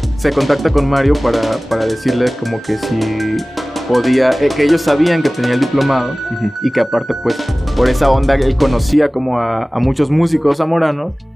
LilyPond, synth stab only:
\new Staff \with { instrumentName = "Synth stab" } { \time 4/4 \key e \minor \tempo 4 = 161 <a cis' d' e' fis'>8 r4 <a cis' d' e' fis'>8 r4 <a cis' d' e' fis'>16 r8. | <g' b' c'' d'' e''>8 r4 <g' b' c'' d'' e''>8 <g' b' c'' d'' e''>8 r4 <g' b' c'' d'' e''>8 | <g' b' c'' d'' e''>8 r4 <g' b' c'' d'' e''>8 <g' b' c'' d'' e''>8 r4 <g' b' c'' d'' e''>8 | <fis' ais' c'' cis'' dis''>8 r8 <fis' ais' c'' cis'' dis''>8 r8 <fis' ais' c'' cis'' dis''>8 r8 <fis' ais' c'' cis'' dis''>8 r8 |
r1 | <d' fis' g' a' b'>8 r4 <d' fis' g' a' b'>8 r4 <d' fis' g' a' b'>16 r8. | }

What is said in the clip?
se contacta con Mario para, para decirle como que si podía, eh, que ellos sabían que tenía el diplomado y que aparte pues por esa onda él conocía como a, muchos músicos zamoranos,